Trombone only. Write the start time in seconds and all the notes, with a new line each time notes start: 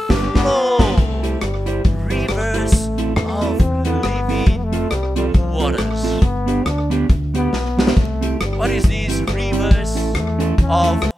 0.35 B3
0.98 A3
1.42 G3
1.85 E3
2.11 E3
2.29 G3
2.54 A3
3.16 A3
3.59 C4
3.85 B3
4.48 A3
4.56 B3
4.64 A3
4.92 G3
5.17 G3
5.35 F3
5.60 F3
5.79 A3
6.23 B3
6.66 D4
7.36 B3
7.98 A3
8.42 G3
8.86 E3
9.11 E3
9.29 G3
9.73 A3
10.17 A3
10.60 C#4
10.86 A3